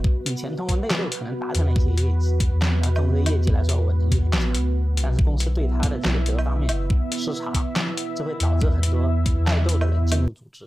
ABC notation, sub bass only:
X:1
M:4/4
L:1/16
Q:"Swing 16ths" 1/4=140
K:Clyd
V:1 name="Sub bass" clef=bass
z12 z2 E,,2- | E,,6- E,, E,,8- E,,- | E,,8 A,,,2 D,,4 B,,,2 | B,,,6- B,,, z B,,,6 F,,,2 |
z12 z2 E,,2- | E,,6- E,, E,,8- E,, |]